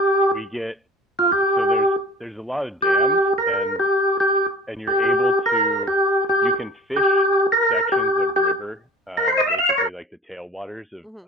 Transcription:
tonewheel organ
Already playing: G4
1.19 F4
1.32 G4
2.82 G4
3.38 A#4
3.79 G4
4.20 G4
4.87 G4
5.46 A#4
5.88 G4
6.29 G4
6.96 G4
7.52 A#4
7.92 G4
8.36 G4
9.17 A#4
9.28 C5
9.38 D#5
9.47 E5
9.59 F5
9.69 C#5
9.78 A#4

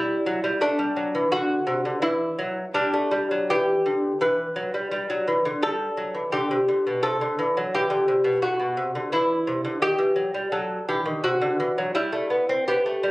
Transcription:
lute
Already playing: G3 E4
0.26 F#3
0.44 G3
0.61 A3 D4
0.79 G3
0.96 F#3
1.15 E3
1.32 D3 F#4
1.67 C3
1.85 D3
2.02 E3 E4
2.39 F#3
2.74 G3 D4
2.93 A3
3.11 G3
3.31 F#3
3.50 E3 G4
3.86 D3
4.21 E3 B4
4.56 F#3
4.74 G3
4.91 G3
5.10 F#3
5.28 E3
5.45 D3
5.63 G3 A4
5.97 F#3
6.15 E3
6.32 D3 G4
6.51 C3
6.68 D3
6.87 B2
7.03 C3 A4
7.21 D3
7.39 E3
7.57 F#3
7.75 E3 G4
7.90 D3
8.08 C3
8.24 B2
8.42 A2 F#4
8.60 B2
8.77 C3
8.95 D3
9.12 E3 E4
9.47 C3
9.65 D3
9.82 D#3 G4
9.98 E3
10.16 F#3
10.34 G3
10.52 F#3 A4
10.89 E3 G4
11.06 D#3
11.24 C3 F#4
11.42 D3
11.60 E3
11.78 F#3
11.95 G3 E4
12.12 A3
12.30 B3
12.49 C4
12.68 B3 G4
12.86 A3
13.03 G3

